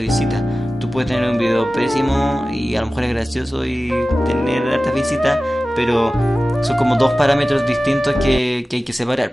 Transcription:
0, 0, Header, 1, 4, 480
1, 0, Start_track
1, 0, Key_signature, -3, "major"
1, 0, Tempo, 1010101
1, 31, Time_signature, 4, 2, 24, 8
1, 3984, End_track
2, 0, Start_track
2, 0, Title_t, "Trumpet"
2, 0, Program_c, 0, 56
2, 538, Note_on_c, 0, 74, 72
2, 668, Note_on_c, 0, 72, 74
2, 675, Note_off_c, 0, 74, 0
2, 757, Note_on_c, 0, 70, 79
2, 765, Note_off_c, 0, 72, 0
2, 896, Note_on_c, 0, 69, 74
2, 903, Note_off_c, 0, 70, 0
2, 983, Note_off_c, 0, 69, 0
2, 1015, Note_on_c, 0, 68, 66
2, 1199, Note_off_c, 0, 68, 0
2, 1855, Note_on_c, 0, 72, 75
2, 1979, Note_on_c, 0, 70, 67
2, 1986, Note_off_c, 0, 72, 0
2, 2101, Note_on_c, 0, 71, 74
2, 2109, Note_off_c, 0, 70, 0
2, 2220, Note_on_c, 0, 72, 78
2, 2227, Note_off_c, 0, 71, 0
2, 2350, Note_on_c, 0, 74, 84
2, 2357, Note_off_c, 0, 72, 0
2, 2464, Note_on_c, 0, 75, 83
2, 2471, Note_off_c, 0, 74, 0
2, 2569, Note_on_c, 0, 72, 74
2, 2576, Note_off_c, 0, 75, 0
2, 2682, Note_on_c, 0, 70, 77
2, 2689, Note_off_c, 0, 72, 0
2, 2813, Note_on_c, 0, 68, 68
2, 2820, Note_off_c, 0, 70, 0
2, 2941, Note_on_c, 0, 67, 61
2, 2948, Note_off_c, 0, 68, 0
2, 3023, Note_on_c, 0, 70, 73
2, 3030, Note_off_c, 0, 67, 0
2, 3107, Note_on_c, 0, 74, 74
2, 3115, Note_off_c, 0, 70, 0
2, 3169, Note_on_c, 0, 77, 94
2, 3177, Note_off_c, 0, 74, 0
2, 3316, Note_on_c, 0, 75, 76
2, 3323, Note_off_c, 0, 77, 0
2, 3428, Note_on_c, 0, 74, 90
2, 3435, Note_off_c, 0, 75, 0
2, 3984, Note_off_c, 0, 74, 0
2, 3984, End_track
3, 0, Start_track
3, 0, Title_t, "Grand piano"
3, 0, Program_c, 1, 0
3, 0, Control_c, 1, 64, 127
3, 35, Note_on_c, 1, 56, 49
3, 38, Control_c, 1, 64, 0
3, 39, Note_on_c, 1, 60, 42
3, 40, Note_on_c, 1, 62, 46
3, 41, Note_on_c, 1, 65, 48
3, 44, Note_on_c, 1, 79, 56
3, 112, Control_c, 1, 64, 127
3, 821, Note_off_c, 1, 62, 0
3, 828, Note_on_c, 1, 62, 38
3, 834, Note_off_c, 1, 65, 0
3, 841, Note_on_c, 1, 65, 36
3, 846, Note_on_c, 1, 68, 45
3, 1942, Note_on_c, 1, 58, 45
3, 1949, Note_off_c, 1, 62, 0
3, 1956, Note_on_c, 1, 62, 40
3, 1959, Note_off_c, 1, 56, 0
3, 1961, Note_off_c, 1, 60, 0
3, 1964, Note_off_c, 1, 65, 0
3, 1964, Note_off_c, 1, 79, 0
3, 1964, Control_c, 1, 64, 0
3, 1964, Note_on_c, 1, 63, 44
3, 1967, Note_off_c, 1, 68, 0
3, 1976, Note_on_c, 1, 65, 38
3, 1991, Note_on_c, 1, 67, 49
3, 2059, Control_c, 1, 64, 127
3, 2911, Note_off_c, 1, 62, 0
3, 2918, Note_on_c, 1, 62, 44
3, 2929, Note_off_c, 1, 65, 0
3, 2936, Note_on_c, 1, 65, 49
3, 3867, Note_on_c, 1, 56, 47
3, 3868, Note_off_c, 1, 58, 0
3, 3871, Note_off_c, 1, 63, 0
3, 3873, Note_on_c, 1, 60, 46
3, 3876, Note_off_c, 1, 62, 0
3, 3878, Note_off_c, 1, 65, 0
3, 3878, Note_on_c, 1, 63, 42
3, 3880, Control_c, 1, 64, 0
3, 3882, Note_off_c, 1, 67, 0
3, 3885, Note_on_c, 1, 65, 45
3, 3889, Note_on_c, 1, 67, 54
3, 3975, Control_c, 1, 64, 127
3, 3984, Note_off_c, 1, 56, 0
3, 3984, Note_off_c, 1, 60, 0
3, 3984, Note_off_c, 1, 63, 0
3, 3984, Note_off_c, 1, 65, 0
3, 3984, Note_off_c, 1, 67, 0
3, 3984, End_track
4, 0, Start_track
4, 0, Title_t, "Upright bass"
4, 0, Program_c, 2, 32
4, 30, Note_on_c, 2, 34, 73
4, 489, Note_off_c, 2, 34, 0
4, 504, Note_on_c, 2, 32, 69
4, 968, Note_off_c, 2, 32, 0
4, 986, Note_on_c, 2, 38, 70
4, 1937, Note_off_c, 2, 38, 0
4, 1950, Note_on_c, 2, 39, 71
4, 2896, Note_off_c, 2, 39, 0
4, 2915, Note_on_c, 2, 34, 69
4, 3855, Note_off_c, 2, 34, 0
4, 3873, Note_on_c, 2, 29, 71
4, 3984, Note_off_c, 2, 29, 0
4, 3984, End_track
0, 0, End_of_file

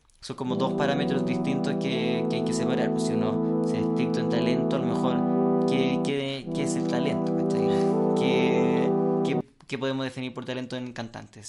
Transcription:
0, 0, Header, 1, 5, 480
1, 0, Start_track
1, 0, Key_signature, 1, "minor"
1, 0, Tempo, 975610
1, 232, Time_signature, 6, 3, 24, 8
1, 711, Tempo, 943396
1, 2151, Tempo, 1092896
1, 3111, Tempo, 967742
1, 4071, Tempo, 920245
1, 4598, End_track
2, 0, Start_track
2, 0, Title_t, "French horn"
2, 0, Program_c, 0, 60
2, 236, Note_on_c, 0, 67, 30
2, 957, Note_on_c, 0, 66, 33
2, 965, Note_off_c, 0, 67, 0
2, 1663, Note_off_c, 0, 66, 0
2, 1666, Note_on_c, 0, 64, 38
2, 1898, Note_off_c, 0, 64, 0
2, 1908, Note_on_c, 0, 64, 43
2, 2149, Note_off_c, 0, 64, 0
2, 2153, Note_on_c, 0, 66, 47
2, 2384, Note_on_c, 0, 67, 46
2, 2390, Note_off_c, 0, 66, 0
2, 2962, Note_off_c, 0, 67, 0
2, 3116, Note_on_c, 0, 64, 49
2, 3599, Note_on_c, 0, 67, 52
2, 3606, Note_off_c, 0, 64, 0
2, 3840, Note_on_c, 0, 69, 62
2, 3848, Note_off_c, 0, 67, 0
2, 4316, Note_on_c, 0, 67, 57
2, 4324, Note_off_c, 0, 69, 0
2, 4558, Note_on_c, 0, 66, 60
2, 4565, Note_off_c, 0, 67, 0
2, 4598, Note_off_c, 0, 66, 0
2, 4598, End_track
3, 0, Start_track
3, 0, Title_t, "French horn"
3, 0, Program_c, 1, 60
3, 232, Note_on_c, 1, 59, 32
3, 934, Note_off_c, 1, 59, 0
3, 960, Note_on_c, 1, 59, 37
3, 2364, Note_off_c, 1, 59, 0
3, 2376, Note_on_c, 1, 59, 45
3, 2946, Note_off_c, 1, 59, 0
3, 3110, Note_on_c, 1, 59, 38
3, 4530, Note_off_c, 1, 59, 0
3, 4545, Note_on_c, 1, 59, 44
3, 4598, Note_off_c, 1, 59, 0
3, 4598, End_track
4, 0, Start_track
4, 0, Title_t, "French horn"
4, 0, Program_c, 2, 60
4, 233, Note_on_c, 2, 55, 30
4, 456, Note_off_c, 2, 55, 0
4, 467, Note_on_c, 2, 54, 34
4, 710, Note_on_c, 2, 55, 31
4, 718, Note_off_c, 2, 54, 0
4, 955, Note_on_c, 2, 57, 38
4, 962, Note_off_c, 2, 55, 0
4, 2375, Note_off_c, 2, 57, 0
4, 2377, Note_on_c, 2, 55, 48
4, 2947, Note_off_c, 2, 55, 0
4, 3106, Note_on_c, 2, 55, 45
4, 4528, Note_off_c, 2, 55, 0
4, 4544, Note_on_c, 2, 54, 49
4, 4598, Note_off_c, 2, 54, 0
4, 4598, End_track
5, 0, Start_track
5, 0, Title_t, "French horn"
5, 0, Program_c, 3, 60
5, 234, Note_on_c, 3, 52, 34
5, 1644, Note_off_c, 3, 52, 0
5, 1662, Note_on_c, 3, 52, 41
5, 2942, Note_off_c, 3, 52, 0
5, 3111, Note_on_c, 3, 52, 41
5, 4531, Note_off_c, 3, 52, 0
5, 4552, Note_on_c, 3, 51, 51
5, 4598, Note_off_c, 3, 51, 0
5, 4598, End_track
0, 0, End_of_file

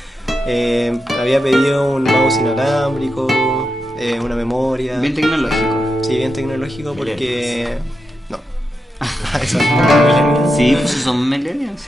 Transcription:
0, 0, Header, 1, 3, 480
1, 0, Start_track
1, 0, Tempo, 500000
1, 10487, End_track
2, 0, Start_track
2, 0, Title_t, "Koto"
2, 0, Program_c, 0, 107
2, 270, Note_on_c, 0, 76, 61
2, 1052, Note_on_c, 0, 74, 61
2, 1464, Note_on_c, 0, 70, 52
2, 1704, Note_off_c, 0, 76, 0
2, 2000, Note_on_c, 0, 69, 60
2, 2058, Note_off_c, 0, 70, 0
2, 2588, Note_off_c, 0, 74, 0
2, 3156, Note_off_c, 0, 69, 0
2, 3159, Note_on_c, 0, 69, 62
2, 4987, Note_off_c, 0, 69, 0
2, 5015, Note_on_c, 0, 70, 52
2, 5294, Note_on_c, 0, 69, 45
2, 5352, Note_off_c, 0, 70, 0
2, 6158, Note_off_c, 0, 69, 0
2, 6158, Note_on_c, 0, 70, 45
2, 6331, Note_off_c, 0, 70, 0
2, 6331, Note_on_c, 0, 69, 45
2, 6629, Note_off_c, 0, 69, 0
2, 6629, Note_on_c, 0, 70, 45
2, 6811, Note_off_c, 0, 70, 0
2, 6811, Note_on_c, 0, 69, 45
2, 7663, Note_off_c, 0, 69, 0
2, 9215, Note_on_c, 0, 69, 75
2, 9307, Note_on_c, 0, 50, 28
2, 9369, Note_on_c, 0, 52, 34
2, 9395, Note_on_c, 0, 53, 37
2, 9439, Note_on_c, 0, 57, 42
2, 9485, Note_on_c, 0, 58, 48
2, 9504, Note_on_c, 0, 62, 67
2, 9542, Note_off_c, 0, 52, 0
2, 9542, Note_off_c, 0, 69, 0
2, 10487, Note_off_c, 0, 50, 0
2, 10487, Note_off_c, 0, 53, 0
2, 10487, Note_off_c, 0, 57, 0
2, 10487, Note_off_c, 0, 58, 0
2, 10487, Note_off_c, 0, 62, 0
2, 10487, End_track
3, 0, Start_track
3, 0, Title_t, "Koto"
3, 0, Program_c, 1, 107
3, 1973, Note_on_c, 1, 45, 41
3, 4447, Note_off_c, 1, 45, 0
3, 5288, Note_on_c, 1, 45, 42
3, 7824, Note_off_c, 1, 45, 0
3, 9486, Note_on_c, 1, 50, 52
3, 10487, Note_off_c, 1, 50, 0
3, 10487, End_track
0, 0, End_of_file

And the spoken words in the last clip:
Eh, había pedido un mouse inalámbrico, eh, una memoria. Bien tecnológico. Sí, bien tecnológico porque. No. Eso no. ¿No millennials? Sí, pues son millennials.